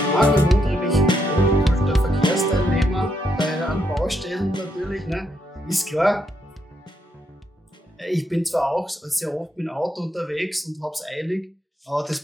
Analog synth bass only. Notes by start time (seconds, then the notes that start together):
0.22 D2
0.36 D2
0.65 G1
0.94 G1
1.37 G1
1.52 G1
1.81 G1
2.10 G1
2.53 G1
2.67 G1
2.96 G1
3.25 G1
3.68 G1
3.83 G1
4.12 G1
4.40 G1
4.84 G1
4.98 G1
5.27 D2
5.55 D2
5.99 D2
6.13 D2
6.42 D2
6.71 D2
7.14 D2
7.28 D2
7.57 A1
7.86 A1
8.30 A1
8.44 A1
8.73 A1
9.02 A1
9.45 A1
9.59 A2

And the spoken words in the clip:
Manchmal wundere ich mich über die Ungeduld der Verkehrsteilnehmer bei, an Baustellen natürlich. Ne? Ist klar, ich bin zwar auch sehr oft mit dem Auto unterwegs und hab's eilig, aber das